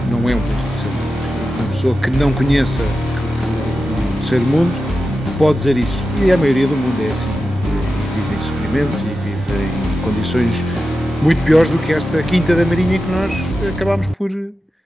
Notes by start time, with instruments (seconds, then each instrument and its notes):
0.00 picked electric bass C1, distorted electric guitar C2 G2
0.26 picked electric bass G1, distorted electric guitar G2 D3, kick, ride
0.44 picked electric bass C1, distorted electric guitar C2 G2 C3, kick
0.48 distorted electric guitar C2 G2
0.66 ride
0.91 picked electric bass D#1, distorted electric guitar D#2 A#2 D#3
0.95 distorted electric guitar D#2 A#2 D#3
1.22 ride
1.56 picked electric bass C1, distorted electric guitar C2 G2, snare, ride
1.60 distorted electric guitar C2
2.13 picked electric bass C1, distorted electric guitar C2 G2 C3, kick, ride
2.49 kick, ride
2.76 picked electric bass D#1, distorted electric guitar D#2 A#2 D#3, kick
3.06 ride
3.41 snare, ride
3.96 picked electric bass C1, distorted electric guitar C2 G2 C3, kick, ride
4.32 ride
4.89 picked electric bass F1, distorted electric guitar F2 C3, kick, ride
5.08 picked electric bass C1, distorted electric guitar C2 G2
5.25 picked electric bass C1, distorted electric guitar C2 G2, snare, ride
5.56 snare
5.81 picked electric bass C1, distorted electric guitar C2 G2 C3, kick, ride
6.15 picked electric bass C1, distorted electric guitar C2 G2 C3, kick, ride
6.74 ride
7.07 picked electric bass D#1, distorted electric guitar D#2 A#2, snare, ride
7.36 picked electric bass C1, distorted electric guitar C2 G2
7.63 picked electric bass G1, distorted electric guitar G2 D3, kick, ride
7.81 picked electric bass C1, distorted electric guitar C2 G2 C3, kick
8.00 ride
8.28 picked electric bass D#1, distorted electric guitar D#2 A#2 D#3
8.56 ride
8.91 picked electric bass C1, distorted electric guitar C2 G2, snare, ride
9.23 snare
9.48 picked electric bass C1, distorted electric guitar C2 G2 C3, kick, ride
9.83 picked electric bass F1, distorted electric guitar F2 C3 F3, kick, ride
10.40 ride
10.75 picked electric bass D#1, distorted electric guitar D#2 A#2 D#3, snare, ride
11.32 picked electric bass F1, distorted electric guitar F2 C3, kick, ride
11.48 picked electric bass D#1, distorted electric guitar D#2 A#2
11.66 picked electric bass C1, distorted electric guitar C2 G2 C3, snare
11.97 snare
12.22 picked electric bass G1, distorted electric guitar G2 D3 G3, high tom
12.41 high tom
12.58 picked electric bass D#1, distorted electric guitar D#2 A#2 D#3, mid tom
12.87 mid tom
13.16 floor tom
13.31 picked electric bass F1, distorted electric guitar F2 C3, floor tom
13.49 picked electric bass C1, distorted electric guitar C2 G2, kick, floor tom
13.77 picked electric bass C1, distorted electric guitar C2 G2
14.07 mid tom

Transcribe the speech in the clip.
Não é um país do terceiro mundo. Uma pessoa que não conheça que, que o terceiro mundo pode dizer isso. E a maioria do mundo é assim. E, vive em sofrimento e vive em condições muito piores do que esta quinta da Marinha que nós acabámos por